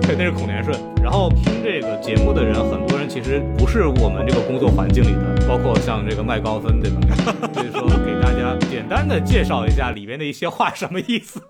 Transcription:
0.00 0.70 F#2 loud
0.00 2.10 E3 medium
0.00 2.14 A3 medium
0.00 2.15 A3 medium
0.00 0.22 B3 loud
0.00 2.13 B3 medium
0.00 2.14 C#4 medium
0.00 4.63 E4 medium
0.00 2.15 G#4 medium
0.00 2.14 B4 medium
0.00 2.14 G#5 medium
0.00 snare loud
0.00 closed hi-hat medium
0.38 closed hi-hat medium
0.73 closed hi-hat medium
0.97 kick medium
1.10 1.42 B1 medium
1.10 closed hi-hat medium
1.31 kick medium
1.44 1.80 C#5 medium
1.44 snare loud
1.44 closed hi-hat medium
1.82 2.04 E5 medium
1.82 open hi-hat medium
2.04 2.38 C#5 medium
2.12 4.61 E3 medium
2.12 4.62 G#3 medium
2.12 4.64 G#4 medium
2.12 4.64 C#5 medium
2.12 4.64 F#5 medium
2.16 2.84 D2 loud
2.16 4.63 A3 medium
2.16 3.08 C#4 loud
2.16 kick loud
2.16 closed hi-hat medium
2.21 4.65 C#4 medium
2.21 4.66 F#4 medium
2.54 closed hi-hat medium
2.88 snare loud
2.88 closed hi-hat medium
3.24 3.92 C#2 medium
3.24 closed hi-hat medium
3.59 kick medium
3.59 closed hi-hat medium
3.96 4.28 C#2 medium
3.96 4.18 E5 medium
3.96 kick medium
3.96 closed hi-hat medium
4.19 4.31 C#5 medium
4.29 4.53 B4 medium
4.29 snare loud
4.29 closed hi-hat medium
4.56 4.89 A4 medium
4.62 7.46 D#3 medium
4.62 7.47 G3 medium
4.67 6.42 B1 medium
4.67 7.85 D#3 medium
4.67 7.49 A3 medium
4.67 7.50 B3 medium
4.67 7.85 A4 medium
4.67 7.85 G5 medium
4.67 kick loud
4.67 open hi-hat soft
4.73 7.51 D4 medium
4.90 kick loud
5.02 5.94 B3 loud
5.02 kick loud
5.02 closed hi-hat medium
5.37 kick medium
5.37 closed hi-hat medium
5.75 snare loud
5.75 closed hi-hat medium
6.11 closed hi-hat medium
6.46 closed hi-hat medium
6.69 kick medium
6.81 7.13 B1 medium
6.81 closed hi-hat medium
7.02 kick medium
7.16 snare loud
7.16 closed hi-hat medium
7.54 open hi-hat soft
7.84 9.94 E3 medium
7.84 9.94 F#3 medium
7.84 kick loud
7.88 8.56 E2 loud
7.88 9.94 G#3 medium
7.88 8.80 B3 loud
7.88 9.94 B3 medium
7.88 9.94 D4 medium
7.88 9.94 G#4 medium
7.88 9.94 F#5 medium
7.88 closed hi-hat medium
7.95 9.94 D4 medium
8.23 kick medium
8.23 closed hi-hat medium
8.61 snare loud
8.61 closed hi-hat medium
8.96 9.63 F#2 medium
8.96 closed hi-hat medium
9.30 kick medium
9.30 closed hi-hat medium
9.68 9.94 E2 medium
9.68 kick medium
9.68 closed hi-hat medium

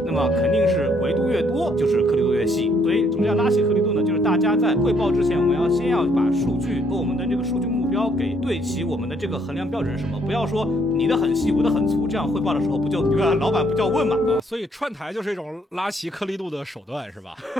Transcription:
0.00 0.13 D#2 soft
0.00 0.13 D#3 soft
0.00 0.13 G#3 soft
0.00 0.13 B3 soft
0.10 1.61 E2 soft
0.10 0.88 C#5 medium
0.37 0.78 B3 soft
0.63 1.04 F#3 soft
0.86 1.29 G#3 soft
0.86 1.65 B4 medium
1.13 1.54 F#3 soft
1.40 1.81 B3 soft
1.63 2.07 B2 soft
1.63 2.44 G#4 medium
1.91 2.32 B3 soft
2.17 2.57 F#3 soft
2.41 2.82 G#3 soft
2.41 3.17 E4 medium
2.68 3.08 F#3 soft
2.92 3.18 B3 soft
3.18 4.72 G#2 soft
3.18 3.96 G#4 medium
3.44 3.86 B3 soft
3.71 4.12 F#3 soft
3.95 4.38 G#3 soft
3.95 4.76 D#4 medium
4.23 4.66 F#3 soft
4.49 4.76 B3 soft
4.75 6.38 C#2 soft
4.75 5.97 F4 medium
5.04 5.47 C#4 soft
5.31 5.75 F3 soft
5.59 6.03 B3 soft
5.85 6.30 F3 soft
5.98 6.43 C#4 medium
6.14 6.42 C#4 soft
6.41 8.08 B1 soft
6.41 8.96 B3 medium
6.70 7.16 C#4 soft
6.99 7.44 F#3 soft
7.25 7.72 B3 soft
7.55 8.01 F#3 soft
7.83 8.29 C#4 soft
8.13 8.57 F#2 soft
8.41 8.85 C#4 soft
8.69 9.13 F#3 soft
8.98 9.42 B3 soft
9.26 9.70 F#3 soft
9.54 9.81 C#4 soft
9.81 11.38 G1 soft
10.22 10.87 G3 soft
10.62 11.26 B3 soft
10.62 11.42 E4 medium
11.03 11.66 G3 soft
11.41 12.05 D2 soft
11.41 12.21 D4 medium
11.80 12.44 G3 soft
12.20 12.84 B3 soft
12.20 13.01 D4 medium
12.59 12.99 G3 soft
13.00 14.40 A1 soft
13.00 13.40 G4 medium
13.41 14.06 G3 soft
13.41 14.40 A4 medium
13.82 14.40 C4 soft
14.22 14.40 B3 soft

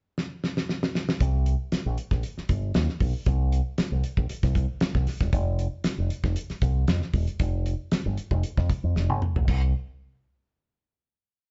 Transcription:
0.18 snare medium
0.44 snare medium
0.57 snare medium
0.69 snare medium
0.83 snare medium
0.95 snare medium
1.09 snare loud
1.20 1.54 C2 medium
1.20 kick loud
1.20 closed hi-hat medium
1.46 closed hi-hat medium
1.72 muted fingered electric bass stroke soft
1.72 snare medium
1.72 closed hi-hat medium
1.86 1.96 A#1 medium
1.98 closed hi-hat medium
2.11 2.21 A#1 medium
2.11 kick medium
2.11 snare soft
2.23 closed hi-hat medium
2.38 muted fingered electric bass stroke soft
2.38 snare soft
2.49 2.71 G1 medium
2.49 kick loud
2.49 closed hi-hat medium
2.74 2.87 D#2 medium
2.74 snare loud
2.74 closed hi-hat medium
2.89 snare soft
3.00 3.12 B1 medium
3.00 kick medium
3.00 open hi-hat medium
3.26 3.60 C2 loud
3.26 kick loud
3.26 closed hi-hat medium
3.52 closed hi-hat medium
3.78 muted fingered electric bass stroke soft
3.78 snare loud
3.78 closed hi-hat medium
3.92 4.02 C2 medium
4.04 closed hi-hat medium
4.17 4.27 A#1 medium
4.17 kick medium
4.29 closed hi-hat medium
4.43 4.65 C2 medium
4.43 kick medium
4.43 snare soft
4.43 closed hi-hat medium
4.55 kick loud
4.55 closed hi-hat medium
4.81 muted fingered electric bass stroke soft
4.81 snare loud
4.81 closed hi-hat medium
4.95 5.05 C2 loud
4.95 kick medium
4.95 snare soft
5.07 snare soft
5.07 open hi-hat medium
5.21 5.31 E1 medium
5.21 kick loud
5.21 snare soft
5.21 closed hi-hat soft
5.33 5.66 F1 loud
5.33 kick loud
5.33 closed hi-hat medium
5.59 closed hi-hat medium
5.84 muted fingered electric bass stroke soft
5.84 snare medium
5.84 closed hi-hat medium
5.98 6.08 F1 medium
6.10 closed hi-hat medium
6.24 6.34 F1 medium
6.24 kick medium
6.24 snare soft
6.36 closed hi-hat medium
6.50 muted fingered electric bass stroke soft
6.50 snare soft
6.50 closed hi-hat soft
6.62 6.84 C2 medium
6.62 kick medium
6.62 closed hi-hat medium
6.88 7.00 F2 medium
6.88 snare loud
6.88 closed hi-hat medium
7.02 snare soft
7.13 7.25 E1 medium
7.13 kick medium
7.13 open hi-hat medium
7.27 closed hi-hat medium
7.39 7.73 F1 medium
7.39 kick loud
7.39 closed hi-hat medium
7.66 closed hi-hat medium
7.92 muted fingered electric bass stroke soft
7.92 snare loud
7.92 closed hi-hat medium
8.06 8.16 G1 medium
8.17 closed hi-hat medium
8.31 8.42 F1 loud
8.31 kick medium
8.43 closed hi-hat medium
8.57 8.68 F2 loud
8.57 kick medium
8.57 snare soft
8.70 kick medium
8.70 closed hi-hat medium
8.84 8.94 F2 medium
8.96 9.09 F1 medium
8.96 snare medium
9.09 9.20 G1 medium
9.09 high tom medium
9.22 mid tom medium
9.36 9.46 A1 medium
9.36 floor tom loud
9.48 9.72 C2 medium
9.48 kick loud
9.48 crash medium

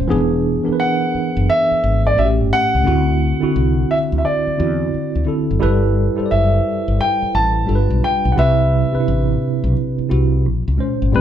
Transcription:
0.00 0.11 A#2 medium
0.00 0.12 G#3 medium
0.00 0.12 C#4 medium
0.00 0.12 C5 medium
0.08 0.56 E1 loud
0.08 0.56 E3 loud
0.08 0.57 B3 loud
0.08 0.57 D4 loud
0.08 0.58 G#4 loud
0.63 1.80 E3 medium
0.63 1.81 B3 medium
0.63 1.81 D4 medium
0.63 0.71 A#4 medium
0.68 muted fretless electric bass stroke soft
0.73 1.84 B4 medium
0.80 1.50 F#5 medium
1.15 muted fretless electric bass stroke soft
1.37 1.46 F#1 medium
1.50 2.01 E5 medium
1.71 muted fretless electric bass stroke soft
1.84 2.11 G#1 medium
2.07 2.17 D5 medium
2.15 2.41 A1 medium
2.15 2.78 A2 medium
2.15 2.79 A3 medium
2.15 2.79 C#4 medium
2.15 2.26 F#4 medium
2.15 2.26 E5 medium
2.25 2.83 G4 medium
2.41 2.50 G1 medium
2.53 3.94 F#5 loud
2.75 2.84 C#2 medium
2.84 3.31 D2 loud
2.84 3.32 D3 medium
2.84 3.33 C4 medium
2.84 3.33 E4 medium
2.84 3.34 F#4 loud
3.40 4.45 D3 medium
3.40 4.46 C4 medium
3.40 4.46 E4 medium
3.40 4.47 F#4 medium
3.40 muted fretless electric bass stroke soft
3.56 3.83 C2 medium
3.91 3.97 E5 medium
4.12 4.22 D2 medium
4.18 4.23 E5 medium
4.25 5.24 D5 medium
4.47 muted fretless electric bass stroke soft
4.57 4.86 E2 medium
4.57 5.20 D3 medium
4.57 5.20 C4 medium
4.57 5.20 E4 medium
4.57 5.21 F#4 medium
4.94 muted fretless electric bass stroke soft
5.15 5.25 D2 medium
5.25 5.57 D3 medium
5.25 5.58 C4 medium
5.25 5.58 E4 medium
5.25 5.59 A4 medium
5.51 5.60 F#1 medium
5.60 6.07 G1 loud
5.60 6.08 G3 loud
5.60 6.08 E4 medium
5.60 6.09 A4 loud
5.60 6.10 B4 loud
6.16 7.32 G3 medium
6.16 7.32 E4 medium
6.16 7.33 A4 medium
6.16 6.23 C5 medium
6.16 muted fretless electric bass stroke soft
6.26 7.37 D5 medium
6.31 6.59 F#1 medium
6.31 7.02 E5 medium
6.88 6.98 G1 medium
7.01 7.32 G5 medium
7.22 muted fretless electric bass stroke soft
7.35 7.62 A1 medium
7.35 8.05 A5 medium
7.66 7.86 G1 medium
7.66 8.29 G3 medium
7.66 8.30 D4 medium
7.66 8.30 F4 medium
7.66 7.77 A4 medium
7.75 8.34 B4 medium
7.90 8.00 B1 medium
8.04 8.34 G5 medium
8.25 8.35 B1 medium
8.32 8.84 C3 medium
8.32 8.37 F#5 medium
8.36 8.82 C2 loud
8.36 8.84 C4 medium
8.36 8.85 E4 medium
8.36 8.86 B4 medium
8.36 9.72 E5 medium
8.92 9.97 C3 medium
8.92 9.98 C4 medium
8.92 8.99 D4 soft
8.92 9.98 B4 medium
8.92 muted fretless electric bass stroke soft
9.00 10.01 E4 medium
9.08 9.35 A1 medium
9.64 9.73 B1 medium
9.99 muted fretless electric bass stroke soft
10.08 10.46 C2 medium
10.08 10.44 C3 medium
10.08 10.44 C4 medium
10.08 10.44 E4 medium
10.08 10.45 F#4 medium
10.46 10.62 A#1 medium
10.68 10.77 C#2 medium
10.77 11.09 A#2 medium
10.77 11.09 G#3 medium
10.77 11.10 C#4 medium
10.77 11.11 C5 medium
11.02 11.11 G#1 medium
11.12 11.20 A1 medium
11.12 11.20 A2 loud
11.12 11.20 G3 medium
11.12 11.20 C4 loud
11.12 11.20 B4 loud

